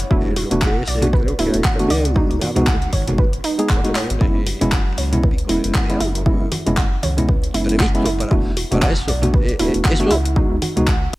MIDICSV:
0, 0, Header, 1, 5, 480
1, 0, Start_track
1, 0, Tempo, 512821
1, 100, Time_signature, 4, 2, 24, 8
1, 10428, End_track
2, 0, Start_track
2, 0, Title_t, "Synth pluck"
2, 0, Program_c, 0, 84
2, 99, Note_on_c, 0, 64, 101
2, 137, Note_off_c, 0, 64, 0
2, 340, Note_on_c, 0, 66, 77
2, 402, Note_off_c, 0, 66, 0
2, 580, Note_on_c, 0, 78, 100
2, 617, Note_off_c, 0, 78, 0
2, 820, Note_on_c, 0, 74, 77
2, 882, Note_off_c, 0, 74, 0
2, 1060, Note_on_c, 0, 71, 100
2, 1097, Note_off_c, 0, 71, 0
2, 1300, Note_on_c, 0, 64, 102
2, 1337, Note_off_c, 0, 64, 0
2, 1540, Note_on_c, 0, 78, 100
2, 1577, Note_off_c, 0, 78, 0
2, 1780, Note_on_c, 0, 74, 77
2, 1842, Note_off_c, 0, 74, 0
2, 2021, Note_on_c, 0, 63, 102
2, 2058, Note_off_c, 0, 63, 0
2, 2261, Note_on_c, 0, 66, 74
2, 2322, Note_off_c, 0, 66, 0
2, 2500, Note_on_c, 0, 78, 99
2, 2537, Note_off_c, 0, 78, 0
2, 2741, Note_on_c, 0, 73, 75
2, 2802, Note_off_c, 0, 73, 0
2, 2980, Note_on_c, 0, 71, 102
2, 3017, Note_off_c, 0, 71, 0
2, 3220, Note_on_c, 0, 63, 103
2, 3257, Note_off_c, 0, 63, 0
2, 3459, Note_on_c, 0, 78, 98
2, 3497, Note_off_c, 0, 78, 0
2, 3699, Note_on_c, 0, 73, 77
2, 3762, Note_off_c, 0, 73, 0
2, 3939, Note_on_c, 0, 64, 102
2, 3977, Note_off_c, 0, 64, 0
2, 4179, Note_on_c, 0, 66, 75
2, 4242, Note_off_c, 0, 66, 0
2, 4420, Note_on_c, 0, 78, 104
2, 4457, Note_off_c, 0, 78, 0
2, 4659, Note_on_c, 0, 73, 75
2, 4722, Note_off_c, 0, 73, 0
2, 4899, Note_on_c, 0, 71, 101
2, 4937, Note_off_c, 0, 71, 0
2, 5139, Note_on_c, 0, 64, 102
2, 5177, Note_off_c, 0, 64, 0
2, 5379, Note_on_c, 0, 78, 101
2, 5417, Note_off_c, 0, 78, 0
2, 5620, Note_on_c, 0, 64, 100
2, 5682, Note_off_c, 0, 64, 0
2, 5860, Note_on_c, 0, 64, 102
2, 5897, Note_off_c, 0, 64, 0
2, 6100, Note_on_c, 0, 66, 77
2, 6162, Note_off_c, 0, 66, 0
2, 6339, Note_on_c, 0, 78, 100
2, 6377, Note_off_c, 0, 78, 0
2, 6579, Note_on_c, 0, 73, 77
2, 6642, Note_off_c, 0, 73, 0
2, 6819, Note_on_c, 0, 71, 101
2, 6857, Note_off_c, 0, 71, 0
2, 7059, Note_on_c, 0, 64, 104
2, 7097, Note_off_c, 0, 64, 0
2, 7299, Note_on_c, 0, 78, 100
2, 7337, Note_off_c, 0, 78, 0
2, 7539, Note_on_c, 0, 64, 100
2, 7602, Note_off_c, 0, 64, 0
2, 7779, Note_on_c, 0, 64, 102
2, 7817, Note_off_c, 0, 64, 0
2, 8019, Note_on_c, 0, 66, 75
2, 8082, Note_off_c, 0, 66, 0
2, 8259, Note_on_c, 0, 78, 102
2, 8297, Note_off_c, 0, 78, 0
2, 8499, Note_on_c, 0, 74, 77
2, 8562, Note_off_c, 0, 74, 0
2, 8740, Note_on_c, 0, 71, 98
2, 8777, Note_off_c, 0, 71, 0
2, 8980, Note_on_c, 0, 64, 104
2, 9017, Note_off_c, 0, 64, 0
2, 9220, Note_on_c, 0, 78, 101
2, 9257, Note_off_c, 0, 78, 0
2, 9460, Note_on_c, 0, 64, 103
2, 9522, Note_off_c, 0, 64, 0
2, 9700, Note_on_c, 0, 63, 103
2, 9737, Note_off_c, 0, 63, 0
2, 9940, Note_on_c, 0, 66, 78
2, 10002, Note_off_c, 0, 66, 0
2, 10180, Note_on_c, 0, 78, 100
2, 10217, Note_off_c, 0, 78, 0
2, 10428, End_track
3, 0, Start_track
3, 0, Title_t, "Tine electric piano"
3, 0, Program_c, 1, 4
3, 96, Note_on_c, 1, 57, 83
3, 99, Note_on_c, 1, 59, 75
3, 101, Note_on_c, 1, 62, 77
3, 104, Note_on_c, 1, 66, 89
3, 273, Note_off_c, 1, 57, 0
3, 274, Note_off_c, 1, 59, 0
3, 275, Note_off_c, 1, 62, 0
3, 277, Note_off_c, 1, 66, 0
3, 475, Note_on_c, 1, 57, 90
3, 477, Note_on_c, 1, 59, 83
3, 480, Note_on_c, 1, 62, 79
3, 482, Note_on_c, 1, 66, 101
3, 627, Note_off_c, 1, 57, 0
3, 629, Note_off_c, 1, 59, 0
3, 630, Note_off_c, 1, 62, 0
3, 631, Note_off_c, 1, 66, 0
3, 954, Note_on_c, 1, 57, 74
3, 957, Note_on_c, 1, 59, 70
3, 960, Note_on_c, 1, 62, 69
3, 962, Note_on_c, 1, 66, 83
3, 1107, Note_off_c, 1, 57, 0
3, 1108, Note_off_c, 1, 59, 0
3, 1110, Note_off_c, 1, 62, 0
3, 1111, Note_off_c, 1, 66, 0
3, 1296, Note_on_c, 1, 57, 74
3, 1298, Note_on_c, 1, 59, 67
3, 1301, Note_on_c, 1, 62, 67
3, 1303, Note_on_c, 1, 66, 79
3, 1643, Note_off_c, 1, 57, 0
3, 1644, Note_off_c, 1, 59, 0
3, 1646, Note_off_c, 1, 62, 0
3, 1647, Note_off_c, 1, 66, 0
3, 1674, Note_on_c, 1, 57, 89
3, 1677, Note_on_c, 1, 59, 82
3, 1679, Note_on_c, 1, 62, 80
3, 1682, Note_on_c, 1, 66, 99
3, 1762, Note_off_c, 1, 57, 0
3, 1764, Note_off_c, 1, 59, 0
3, 1765, Note_off_c, 1, 62, 0
3, 1766, Note_off_c, 1, 66, 0
3, 2015, Note_on_c, 1, 56, 84
3, 2018, Note_on_c, 1, 59, 77
3, 2020, Note_on_c, 1, 63, 75
3, 2023, Note_on_c, 1, 66, 93
3, 2192, Note_off_c, 1, 56, 0
3, 2194, Note_off_c, 1, 59, 0
3, 2195, Note_off_c, 1, 63, 0
3, 2196, Note_off_c, 1, 66, 0
3, 2394, Note_on_c, 1, 56, 87
3, 2396, Note_on_c, 1, 59, 84
3, 2399, Note_on_c, 1, 63, 81
3, 2401, Note_on_c, 1, 66, 98
3, 2547, Note_off_c, 1, 56, 0
3, 2548, Note_off_c, 1, 59, 0
3, 2549, Note_off_c, 1, 63, 0
3, 2551, Note_off_c, 1, 66, 0
3, 2874, Note_on_c, 1, 56, 75
3, 2876, Note_on_c, 1, 59, 69
3, 2879, Note_on_c, 1, 63, 68
3, 2881, Note_on_c, 1, 66, 81
3, 3027, Note_off_c, 1, 56, 0
3, 3028, Note_off_c, 1, 59, 0
3, 3029, Note_off_c, 1, 63, 0
3, 3031, Note_off_c, 1, 66, 0
3, 3354, Note_on_c, 1, 56, 86
3, 3356, Note_on_c, 1, 59, 82
3, 3359, Note_on_c, 1, 63, 81
3, 3361, Note_on_c, 1, 68, 98
3, 3507, Note_off_c, 1, 56, 0
3, 3508, Note_off_c, 1, 59, 0
3, 3509, Note_off_c, 1, 63, 0
3, 3511, Note_off_c, 1, 68, 0
3, 3594, Note_on_c, 1, 56, 88
3, 3597, Note_on_c, 1, 59, 81
3, 3599, Note_on_c, 1, 63, 80
3, 3602, Note_on_c, 1, 66, 94
3, 3682, Note_off_c, 1, 56, 0
3, 3684, Note_off_c, 1, 59, 0
3, 3685, Note_off_c, 1, 63, 0
3, 3686, Note_off_c, 1, 66, 0
3, 3935, Note_on_c, 1, 56, 82
3, 3938, Note_on_c, 1, 59, 73
3, 3940, Note_on_c, 1, 61, 74
3, 3943, Note_on_c, 1, 64, 89
3, 4112, Note_off_c, 1, 56, 0
3, 4114, Note_off_c, 1, 59, 0
3, 4115, Note_off_c, 1, 61, 0
3, 4116, Note_off_c, 1, 64, 0
3, 4314, Note_on_c, 1, 56, 87
3, 4317, Note_on_c, 1, 59, 80
3, 4319, Note_on_c, 1, 61, 82
3, 4322, Note_on_c, 1, 64, 99
3, 4467, Note_off_c, 1, 56, 0
3, 4468, Note_off_c, 1, 59, 0
3, 4469, Note_off_c, 1, 61, 0
3, 4471, Note_off_c, 1, 64, 0
3, 4794, Note_on_c, 1, 56, 74
3, 4797, Note_on_c, 1, 59, 69
3, 4799, Note_on_c, 1, 61, 69
3, 4802, Note_on_c, 1, 64, 80
3, 4947, Note_off_c, 1, 56, 0
3, 4948, Note_off_c, 1, 59, 0
3, 4950, Note_off_c, 1, 61, 0
3, 4951, Note_off_c, 1, 64, 0
3, 5135, Note_on_c, 1, 56, 72
3, 5138, Note_on_c, 1, 59, 69
3, 5141, Note_on_c, 1, 61, 66
3, 5143, Note_on_c, 1, 64, 82
3, 5483, Note_off_c, 1, 56, 0
3, 5484, Note_off_c, 1, 59, 0
3, 5486, Note_off_c, 1, 61, 0
3, 5487, Note_off_c, 1, 64, 0
3, 5514, Note_on_c, 1, 56, 89
3, 5517, Note_on_c, 1, 59, 82
3, 5519, Note_on_c, 1, 61, 80
3, 5522, Note_on_c, 1, 64, 96
3, 5602, Note_off_c, 1, 56, 0
3, 5604, Note_off_c, 1, 59, 0
3, 5605, Note_off_c, 1, 61, 0
3, 5606, Note_off_c, 1, 64, 0
3, 5856, Note_on_c, 1, 56, 81
3, 5858, Note_on_c, 1, 59, 74
3, 5861, Note_on_c, 1, 61, 79
3, 5864, Note_on_c, 1, 64, 94
3, 6033, Note_off_c, 1, 56, 0
3, 6034, Note_off_c, 1, 59, 0
3, 6035, Note_off_c, 1, 61, 0
3, 6036, Note_off_c, 1, 64, 0
3, 6234, Note_on_c, 1, 56, 91
3, 6237, Note_on_c, 1, 59, 81
3, 6239, Note_on_c, 1, 61, 82
3, 6242, Note_on_c, 1, 64, 95
3, 6387, Note_off_c, 1, 56, 0
3, 6388, Note_off_c, 1, 59, 0
3, 6390, Note_off_c, 1, 61, 0
3, 6391, Note_off_c, 1, 64, 0
3, 6715, Note_on_c, 1, 56, 77
3, 6717, Note_on_c, 1, 59, 70
3, 6719, Note_on_c, 1, 61, 70
3, 6722, Note_on_c, 1, 64, 84
3, 6867, Note_off_c, 1, 56, 0
3, 6869, Note_off_c, 1, 59, 0
3, 6870, Note_off_c, 1, 61, 0
3, 6871, Note_off_c, 1, 64, 0
3, 7056, Note_on_c, 1, 56, 71
3, 7058, Note_on_c, 1, 59, 67
3, 7061, Note_on_c, 1, 61, 68
3, 7064, Note_on_c, 1, 64, 80
3, 7403, Note_off_c, 1, 56, 0
3, 7405, Note_off_c, 1, 59, 0
3, 7406, Note_off_c, 1, 61, 0
3, 7407, Note_off_c, 1, 64, 0
3, 7434, Note_on_c, 1, 56, 93
3, 7437, Note_on_c, 1, 59, 84
3, 7439, Note_on_c, 1, 61, 84
3, 7442, Note_on_c, 1, 64, 99
3, 7522, Note_off_c, 1, 56, 0
3, 7524, Note_off_c, 1, 59, 0
3, 7525, Note_off_c, 1, 61, 0
3, 7526, Note_off_c, 1, 64, 0
3, 7776, Note_on_c, 1, 57, 83
3, 7778, Note_on_c, 1, 59, 77
3, 7781, Note_on_c, 1, 62, 78
3, 7783, Note_on_c, 1, 66, 93
3, 7953, Note_off_c, 1, 57, 0
3, 7954, Note_off_c, 1, 59, 0
3, 7955, Note_off_c, 1, 62, 0
3, 7956, Note_off_c, 1, 66, 0
3, 8155, Note_on_c, 1, 57, 90
3, 8157, Note_on_c, 1, 59, 80
3, 8160, Note_on_c, 1, 62, 83
3, 8162, Note_on_c, 1, 66, 97
3, 8307, Note_off_c, 1, 57, 0
3, 8309, Note_off_c, 1, 59, 0
3, 8310, Note_off_c, 1, 62, 0
3, 8311, Note_off_c, 1, 66, 0
3, 8634, Note_on_c, 1, 57, 76
3, 8637, Note_on_c, 1, 59, 69
3, 8639, Note_on_c, 1, 62, 71
3, 8642, Note_on_c, 1, 66, 82
3, 8787, Note_off_c, 1, 57, 0
3, 8788, Note_off_c, 1, 59, 0
3, 8790, Note_off_c, 1, 62, 0
3, 8791, Note_off_c, 1, 66, 0
3, 8976, Note_on_c, 1, 57, 73
3, 8978, Note_on_c, 1, 59, 69
3, 8981, Note_on_c, 1, 62, 67
3, 8983, Note_on_c, 1, 66, 81
3, 9323, Note_off_c, 1, 57, 0
3, 9325, Note_off_c, 1, 59, 0
3, 9326, Note_off_c, 1, 62, 0
3, 9327, Note_off_c, 1, 66, 0
3, 9355, Note_on_c, 1, 57, 90
3, 9357, Note_on_c, 1, 59, 80
3, 9360, Note_on_c, 1, 62, 82
3, 9362, Note_on_c, 1, 66, 99
3, 9443, Note_off_c, 1, 57, 0
3, 9444, Note_off_c, 1, 59, 0
3, 9445, Note_off_c, 1, 62, 0
3, 9446, Note_off_c, 1, 66, 0
3, 9696, Note_on_c, 1, 56, 82
3, 9698, Note_on_c, 1, 59, 77
3, 9701, Note_on_c, 1, 63, 76
3, 9703, Note_on_c, 1, 66, 91
3, 9873, Note_off_c, 1, 56, 0
3, 9874, Note_off_c, 1, 59, 0
3, 9875, Note_off_c, 1, 63, 0
3, 9876, Note_off_c, 1, 66, 0
3, 10075, Note_on_c, 1, 56, 89
3, 10077, Note_on_c, 1, 59, 81
3, 10080, Note_on_c, 1, 63, 83
3, 10082, Note_on_c, 1, 66, 96
3, 10227, Note_off_c, 1, 56, 0
3, 10229, Note_off_c, 1, 59, 0
3, 10230, Note_off_c, 1, 63, 0
3, 10231, Note_off_c, 1, 66, 0
3, 10428, End_track
4, 0, Start_track
4, 0, Title_t, "Analog synth bass"
4, 0, Program_c, 2, 38
4, 100, Note_on_c, 2, 28, 97
4, 406, Note_off_c, 2, 28, 0
4, 479, Note_on_c, 2, 28, 75
4, 767, Note_off_c, 2, 28, 0
4, 820, Note_on_c, 2, 35, 82
4, 1247, Note_off_c, 2, 35, 0
4, 1300, Note_on_c, 2, 26, 92
4, 1393, Note_off_c, 2, 26, 0
4, 1439, Note_on_c, 2, 28, 89
4, 1507, Note_off_c, 2, 28, 0
4, 1780, Note_on_c, 2, 37, 94
4, 2086, Note_off_c, 2, 37, 0
4, 2159, Note_on_c, 2, 37, 89
4, 2227, Note_off_c, 2, 37, 0
4, 2399, Note_on_c, 2, 37, 77
4, 2687, Note_off_c, 2, 37, 0
4, 2740, Note_on_c, 2, 32, 82
4, 3167, Note_off_c, 2, 32, 0
4, 3839, Note_on_c, 2, 32, 101
4, 3907, Note_off_c, 2, 32, 0
4, 3940, Note_on_c, 2, 30, 98
4, 4246, Note_off_c, 2, 30, 0
4, 4319, Note_on_c, 2, 30, 76
4, 4607, Note_off_c, 2, 30, 0
4, 4660, Note_on_c, 2, 37, 84
4, 5087, Note_off_c, 2, 37, 0
4, 5140, Note_on_c, 2, 28, 94
4, 5233, Note_off_c, 2, 28, 0
4, 5279, Note_on_c, 2, 30, 85
4, 5347, Note_off_c, 2, 30, 0
4, 5620, Note_on_c, 2, 30, 96
4, 5926, Note_off_c, 2, 30, 0
4, 5999, Note_on_c, 2, 30, 88
4, 6067, Note_off_c, 2, 30, 0
4, 6239, Note_on_c, 2, 30, 76
4, 6527, Note_off_c, 2, 30, 0
4, 6580, Note_on_c, 2, 37, 85
4, 7007, Note_off_c, 2, 37, 0
4, 7060, Note_on_c, 2, 30, 89
4, 7487, Note_off_c, 2, 30, 0
4, 7540, Note_on_c, 2, 30, 84
4, 7713, Note_off_c, 2, 30, 0
4, 7779, Note_on_c, 2, 28, 101
4, 8086, Note_off_c, 2, 28, 0
4, 8159, Note_on_c, 2, 28, 77
4, 8447, Note_off_c, 2, 28, 0
4, 8500, Note_on_c, 2, 35, 84
4, 8927, Note_off_c, 2, 35, 0
4, 8980, Note_on_c, 2, 26, 95
4, 9073, Note_off_c, 2, 26, 0
4, 9119, Note_on_c, 2, 28, 88
4, 9187, Note_off_c, 2, 28, 0
4, 9461, Note_on_c, 2, 37, 96
4, 9766, Note_off_c, 2, 37, 0
4, 9839, Note_on_c, 2, 37, 91
4, 9907, Note_off_c, 2, 37, 0
4, 10079, Note_on_c, 2, 37, 77
4, 10367, Note_off_c, 2, 37, 0
4, 10428, End_track
5, 0, Start_track
5, 0, Title_t, "Drums"
5, 99, Note_on_c, 9, 36, 108
5, 193, Note_off_c, 9, 36, 0
5, 340, Note_on_c, 9, 46, 94
5, 433, Note_off_c, 9, 46, 0
5, 479, Note_on_c, 9, 42, 67
5, 484, Note_on_c, 9, 64, 82
5, 572, Note_off_c, 9, 42, 0
5, 577, Note_off_c, 9, 64, 0
5, 578, Note_on_c, 9, 39, 112
5, 579, Note_on_c, 9, 36, 111
5, 671, Note_off_c, 9, 39, 0
5, 673, Note_off_c, 9, 36, 0
5, 819, Note_on_c, 9, 46, 97
5, 913, Note_off_c, 9, 46, 0
5, 952, Note_on_c, 9, 64, 93
5, 958, Note_on_c, 9, 42, 67
5, 1046, Note_off_c, 9, 64, 0
5, 1052, Note_off_c, 9, 42, 0
5, 1060, Note_on_c, 9, 36, 112
5, 1153, Note_off_c, 9, 36, 0
5, 1199, Note_on_c, 9, 42, 55
5, 1292, Note_off_c, 9, 42, 0
5, 1300, Note_on_c, 9, 46, 97
5, 1393, Note_off_c, 9, 46, 0
5, 1438, Note_on_c, 9, 42, 67
5, 1532, Note_off_c, 9, 42, 0
5, 1538, Note_on_c, 9, 39, 112
5, 1540, Note_on_c, 9, 36, 108
5, 1632, Note_off_c, 9, 39, 0
5, 1633, Note_off_c, 9, 36, 0
5, 1679, Note_on_c, 9, 42, 57
5, 1683, Note_on_c, 9, 63, 55
5, 1772, Note_off_c, 9, 42, 0
5, 1776, Note_off_c, 9, 63, 0
5, 1780, Note_on_c, 9, 46, 97
5, 1874, Note_off_c, 9, 46, 0
5, 1919, Note_on_c, 9, 42, 66
5, 2013, Note_off_c, 9, 42, 0
5, 2020, Note_on_c, 9, 36, 113
5, 2113, Note_off_c, 9, 36, 0
5, 2159, Note_on_c, 9, 42, 38
5, 2252, Note_off_c, 9, 42, 0
5, 2260, Note_on_c, 9, 46, 98
5, 2263, Note_on_c, 9, 63, 80
5, 2353, Note_off_c, 9, 46, 0
5, 2357, Note_off_c, 9, 63, 0
5, 2393, Note_on_c, 9, 64, 88
5, 2399, Note_on_c, 9, 42, 68
5, 2487, Note_off_c, 9, 64, 0
5, 2492, Note_off_c, 9, 42, 0
5, 2498, Note_on_c, 9, 39, 120
5, 2500, Note_on_c, 9, 36, 113
5, 2592, Note_off_c, 9, 39, 0
5, 2593, Note_off_c, 9, 36, 0
5, 2639, Note_on_c, 9, 42, 39
5, 2732, Note_off_c, 9, 42, 0
5, 2740, Note_on_c, 9, 36, 57
5, 2740, Note_on_c, 9, 46, 102
5, 2742, Note_on_c, 9, 63, 81
5, 2833, Note_off_c, 9, 36, 0
5, 2833, Note_off_c, 9, 46, 0
5, 2835, Note_off_c, 9, 63, 0
5, 2878, Note_on_c, 9, 42, 69
5, 2882, Note_on_c, 9, 64, 94
5, 2972, Note_off_c, 9, 42, 0
5, 2975, Note_off_c, 9, 64, 0
5, 2980, Note_on_c, 9, 36, 112
5, 3073, Note_off_c, 9, 36, 0
5, 3118, Note_on_c, 9, 42, 55
5, 3212, Note_off_c, 9, 42, 0
5, 3220, Note_on_c, 9, 46, 96
5, 3313, Note_off_c, 9, 46, 0
5, 3358, Note_on_c, 9, 42, 66
5, 3452, Note_off_c, 9, 42, 0
5, 3458, Note_on_c, 9, 39, 115
5, 3460, Note_on_c, 9, 36, 107
5, 3551, Note_off_c, 9, 39, 0
5, 3553, Note_off_c, 9, 36, 0
5, 3599, Note_on_c, 9, 42, 55
5, 3692, Note_off_c, 9, 42, 0
5, 3700, Note_on_c, 9, 39, 87
5, 3700, Note_on_c, 9, 46, 100
5, 3793, Note_off_c, 9, 39, 0
5, 3793, Note_off_c, 9, 46, 0
5, 3838, Note_on_c, 9, 42, 69
5, 3932, Note_off_c, 9, 42, 0
5, 3940, Note_on_c, 9, 36, 114
5, 4033, Note_off_c, 9, 36, 0
5, 4180, Note_on_c, 9, 46, 106
5, 4273, Note_off_c, 9, 46, 0
5, 4316, Note_on_c, 9, 64, 92
5, 4319, Note_on_c, 9, 42, 67
5, 4410, Note_off_c, 9, 64, 0
5, 4412, Note_off_c, 9, 42, 0
5, 4418, Note_on_c, 9, 39, 123
5, 4420, Note_on_c, 9, 36, 115
5, 4511, Note_off_c, 9, 39, 0
5, 4513, Note_off_c, 9, 36, 0
5, 4660, Note_on_c, 9, 46, 104
5, 4753, Note_off_c, 9, 46, 0
5, 4797, Note_on_c, 9, 64, 101
5, 4798, Note_on_c, 9, 42, 67
5, 4890, Note_off_c, 9, 64, 0
5, 4892, Note_off_c, 9, 42, 0
5, 4900, Note_on_c, 9, 36, 117
5, 4993, Note_off_c, 9, 36, 0
5, 5038, Note_on_c, 9, 42, 54
5, 5132, Note_off_c, 9, 42, 0
5, 5140, Note_on_c, 9, 46, 107
5, 5233, Note_off_c, 9, 46, 0
5, 5279, Note_on_c, 9, 42, 67
5, 5372, Note_off_c, 9, 42, 0
5, 5378, Note_on_c, 9, 39, 126
5, 5380, Note_on_c, 9, 36, 118
5, 5471, Note_off_c, 9, 39, 0
5, 5473, Note_off_c, 9, 36, 0
5, 5519, Note_on_c, 9, 42, 56
5, 5519, Note_on_c, 9, 63, 55
5, 5612, Note_off_c, 9, 42, 0
5, 5613, Note_off_c, 9, 63, 0
5, 5620, Note_on_c, 9, 46, 103
5, 5714, Note_off_c, 9, 46, 0
5, 5759, Note_on_c, 9, 42, 68
5, 5853, Note_off_c, 9, 42, 0
5, 5860, Note_on_c, 9, 36, 121
5, 5953, Note_off_c, 9, 36, 0
5, 6100, Note_on_c, 9, 46, 110
5, 6101, Note_on_c, 9, 63, 85
5, 6194, Note_off_c, 9, 46, 0
5, 6195, Note_off_c, 9, 63, 0
5, 6239, Note_on_c, 9, 42, 66
5, 6244, Note_on_c, 9, 64, 90
5, 6333, Note_off_c, 9, 42, 0
5, 6338, Note_off_c, 9, 64, 0
5, 6338, Note_on_c, 9, 39, 125
5, 6340, Note_on_c, 9, 36, 122
5, 6432, Note_off_c, 9, 39, 0
5, 6433, Note_off_c, 9, 36, 0
5, 6578, Note_on_c, 9, 63, 92
5, 6580, Note_on_c, 9, 46, 105
5, 6671, Note_off_c, 9, 63, 0
5, 6674, Note_off_c, 9, 46, 0
5, 6719, Note_on_c, 9, 42, 66
5, 6720, Note_on_c, 9, 64, 103
5, 6813, Note_off_c, 9, 42, 0
5, 6813, Note_off_c, 9, 64, 0
5, 6820, Note_on_c, 9, 36, 122
5, 6913, Note_off_c, 9, 36, 0
5, 6959, Note_on_c, 9, 42, 52
5, 7053, Note_off_c, 9, 42, 0
5, 7060, Note_on_c, 9, 46, 105
5, 7154, Note_off_c, 9, 46, 0
5, 7199, Note_on_c, 9, 42, 66
5, 7292, Note_off_c, 9, 42, 0
5, 7298, Note_on_c, 9, 39, 123
5, 7300, Note_on_c, 9, 36, 119
5, 7392, Note_off_c, 9, 39, 0
5, 7393, Note_off_c, 9, 36, 0
5, 7439, Note_on_c, 9, 42, 55
5, 7533, Note_off_c, 9, 42, 0
5, 7540, Note_on_c, 9, 46, 107
5, 7634, Note_off_c, 9, 46, 0
5, 7679, Note_on_c, 9, 42, 65
5, 7773, Note_off_c, 9, 42, 0
5, 7780, Note_on_c, 9, 36, 122
5, 7873, Note_off_c, 9, 36, 0
5, 8020, Note_on_c, 9, 46, 109
5, 8113, Note_off_c, 9, 46, 0
5, 8155, Note_on_c, 9, 64, 85
5, 8159, Note_on_c, 9, 42, 64
5, 8248, Note_off_c, 9, 64, 0
5, 8253, Note_off_c, 9, 42, 0
5, 8258, Note_on_c, 9, 39, 122
5, 8260, Note_on_c, 9, 36, 120
5, 8352, Note_off_c, 9, 39, 0
5, 8353, Note_off_c, 9, 36, 0
5, 8500, Note_on_c, 9, 46, 106
5, 8594, Note_off_c, 9, 46, 0
5, 8628, Note_on_c, 9, 64, 96
5, 8638, Note_on_c, 9, 42, 64
5, 8722, Note_off_c, 9, 64, 0
5, 8732, Note_off_c, 9, 42, 0
5, 8740, Note_on_c, 9, 36, 125
5, 8833, Note_off_c, 9, 36, 0
5, 8879, Note_on_c, 9, 42, 52
5, 8972, Note_off_c, 9, 42, 0
5, 8980, Note_on_c, 9, 46, 109
5, 9074, Note_off_c, 9, 46, 0
5, 9119, Note_on_c, 9, 42, 63
5, 9212, Note_off_c, 9, 42, 0
5, 9218, Note_on_c, 9, 39, 121
5, 9220, Note_on_c, 9, 36, 119
5, 9312, Note_off_c, 9, 39, 0
5, 9313, Note_off_c, 9, 36, 0
5, 9359, Note_on_c, 9, 42, 53
5, 9359, Note_on_c, 9, 63, 60
5, 9452, Note_off_c, 9, 42, 0
5, 9453, Note_off_c, 9, 63, 0
5, 9460, Note_on_c, 9, 46, 110
5, 9553, Note_off_c, 9, 46, 0
5, 9599, Note_on_c, 9, 42, 63
5, 9692, Note_off_c, 9, 42, 0
5, 9700, Note_on_c, 9, 36, 121
5, 9793, Note_off_c, 9, 36, 0
5, 9939, Note_on_c, 9, 63, 75
5, 9940, Note_on_c, 9, 46, 104
5, 10033, Note_off_c, 9, 46, 0
5, 10033, Note_off_c, 9, 63, 0
5, 10078, Note_on_c, 9, 64, 81
5, 10079, Note_on_c, 9, 42, 62
5, 10171, Note_off_c, 9, 64, 0
5, 10172, Note_off_c, 9, 42, 0
5, 10178, Note_on_c, 9, 39, 116
5, 10180, Note_on_c, 9, 36, 119
5, 10272, Note_off_c, 9, 39, 0
5, 10273, Note_off_c, 9, 36, 0
5, 10428, End_track
0, 0, End_of_file